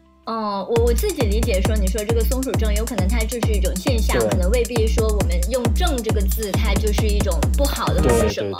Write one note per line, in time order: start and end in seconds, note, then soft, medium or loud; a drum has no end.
0.76 kick loud
0.76 closed hi-hat medium
0.87 closed hi-hat medium
0.98 closed hi-hat medium
1.09 closed hi-hat medium
1.21 kick loud
1.21 closed hi-hat medium
1.32 closed hi-hat soft
1.43 kick medium
1.43 closed hi-hat medium
1.54 closed hi-hat medium
1.65 kick loud
1.65 closed hi-hat medium
1.76 closed hi-hat medium
1.87 closed hi-hat medium
1.98 closed hi-hat medium
2.09 kick loud
2.09 closed hi-hat medium
2.21 closed hi-hat medium
2.32 closed hi-hat medium
2.43 closed hi-hat soft
2.54 kick loud
2.54 closed hi-hat medium
2.65 closed hi-hat soft
2.76 closed hi-hat medium
2.87 closed hi-hat soft
2.98 kick loud
2.98 closed hi-hat medium
3.09 closed hi-hat soft
3.21 closed hi-hat medium
3.32 closed hi-hat soft
3.43 kick loud
3.43 closed hi-hat medium
3.54 closed hi-hat medium
3.65 closed hi-hat medium
3.76 closed hi-hat medium
3.87 kick loud
3.87 closed hi-hat medium
3.98 closed hi-hat soft
4.09 closed hi-hat medium
4.20 closed hi-hat soft
4.31 kick loud
4.31 closed hi-hat medium
4.43 closed hi-hat soft
4.54 closed hi-hat medium
4.65 closed hi-hat soft
4.76 kick loud
4.76 closed hi-hat medium
4.87 closed hi-hat soft
4.98 kick medium
4.98 closed hi-hat medium
5.09 closed hi-hat soft
5.20 kick loud
5.20 closed hi-hat medium
5.32 closed hi-hat soft
5.43 closed hi-hat medium
5.54 closed hi-hat soft
5.65 kick loud
5.65 closed hi-hat medium
5.76 closed hi-hat soft
5.87 closed hi-hat medium
5.98 closed hi-hat soft
6.09 kick loud
6.09 closed hi-hat medium
6.20 closed hi-hat soft
6.31 closed hi-hat medium
6.43 closed hi-hat soft
6.54 kick loud
6.54 closed hi-hat medium
6.65 closed hi-hat soft
6.76 kick medium
6.76 closed hi-hat medium
6.87 closed hi-hat soft
6.98 kick loud
6.98 closed hi-hat medium
7.09 closed hi-hat soft
7.20 kick medium
7.20 closed hi-hat medium
7.31 closed hi-hat soft
7.43 kick loud
7.43 closed hi-hat medium
7.54 closed hi-hat soft
7.65 closed hi-hat medium
7.76 closed hi-hat soft
7.87 7.97 D#3 medium
7.87 8.30 F#3 medium
7.87 8.30 A#3 medium
7.87 8.30 D#4 medium
7.87 8.30 A#4 medium
7.87 8.30 D#5 medium
7.87 kick loud
7.87 closed hi-hat medium
7.98 8.07 D#2 medium
7.98 8.08 D#3 loud
7.98 closed hi-hat soft
8.09 8.18 C#2 loud
8.09 8.19 D#4 loud
8.09 open hi-hat loud
8.20 8.29 D#2 medium
8.20 8.27 D#5 medium
8.20 closed hi-hat soft